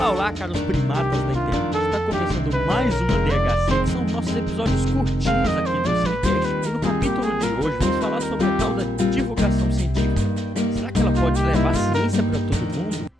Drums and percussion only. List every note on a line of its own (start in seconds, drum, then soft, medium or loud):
0.15 snare soft
0.35 snare soft
0.54 kick soft
0.54 cross-stick medium
0.54 snare soft
0.74 kick medium
0.74 snare soft
0.93 snare soft
1.13 cross-stick medium
1.13 snare soft
1.32 kick soft
1.32 snare soft
1.52 kick medium
1.52 cross-stick medium
1.52 snare soft
1.71 snare soft
1.91 snare soft
2.11 kick soft
2.11 snare soft
2.30 kick medium
2.30 cross-stick medium
2.30 snare soft
2.50 snare soft
2.70 snare soft
2.89 kick soft
2.89 snare soft
3.09 kick medium
3.09 cross-stick medium
3.09 snare soft
3.29 snare soft
3.48 snare soft
3.68 kick soft
3.68 cross-stick medium
3.68 snare soft
3.88 kick medium
3.88 snare soft
4.07 snare soft
4.27 cross-stick medium
4.27 snare soft
4.46 kick soft
4.46 snare soft
4.66 kick medium
4.66 cross-stick medium
4.66 snare soft
4.85 snare soft
5.06 snare soft
5.25 kick soft
5.25 snare soft
5.44 kick medium
5.44 cross-stick medium
5.44 snare soft
5.65 snare soft
5.84 snare soft
6.04 kick soft
6.04 snare soft
6.23 kick medium
6.23 cross-stick medium
6.23 snare soft
6.23 shaker medium
6.43 snare soft
6.43 shaker soft
6.63 snare soft
6.63 shaker medium
6.82 kick soft
6.82 cross-stick medium
6.82 snare soft
6.82 shaker soft
7.02 kick medium
7.02 snare soft
7.02 shaker medium
7.22 snare soft
7.22 shaker soft
7.41 cross-stick medium
7.41 snare soft
7.41 shaker medium
7.61 kick soft
7.61 snare soft
7.61 shaker soft
7.81 kick medium
7.81 cross-stick medium
7.81 snare soft
7.81 shaker medium
8.00 snare soft
8.00 shaker soft
8.20 snare soft
8.20 shaker medium
8.39 kick soft
8.39 snare soft
8.39 shaker soft
8.59 kick medium
8.59 cross-stick medium
8.59 snare soft
8.59 shaker medium
8.79 snare soft
8.79 shaker soft
8.98 snare soft
8.98 shaker medium
9.18 kick soft
9.18 snare soft
9.18 shaker soft
9.37 kick medium
9.37 cross-stick medium
9.37 snare soft
9.37 shaker medium
9.58 snare soft
9.58 shaker soft
9.77 snare soft
9.77 shaker medium
9.97 kick soft
9.97 cross-stick medium
9.97 snare soft
9.97 shaker soft
10.16 kick medium
10.16 snare soft
10.16 shaker medium
10.36 snare soft
10.36 shaker soft
10.56 cross-stick medium
10.56 snare soft
10.56 shaker medium
10.76 kick soft
10.76 snare soft
10.76 shaker soft
10.95 kick medium
10.95 cross-stick medium
10.95 snare soft
10.95 shaker medium
11.15 snare soft
11.15 shaker soft
11.35 snare soft
11.35 shaker medium
11.54 kick soft
11.54 snare soft
11.54 shaker soft
11.74 kick medium
11.74 cross-stick medium
11.74 snare soft
11.74 shaker medium
11.94 snare soft
11.94 shaker soft
12.13 snare soft
12.13 shaker medium
12.32 kick soft
12.32 snare soft
12.32 shaker soft
12.52 kick medium
12.52 cross-stick medium
12.52 snare soft
12.52 shaker medium
12.72 snare soft
12.72 shaker soft
12.92 snare soft
12.92 shaker medium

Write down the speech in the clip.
Olá, olá, caros primatas da internet. Está começando mais uma DHC, que são os nossos episódios curtinhos aqui do Ensinecast. E no capítulo de hoje vamos falar sobre a tal da divulgação científica. Será que ela pode levar ciência para todo mundo?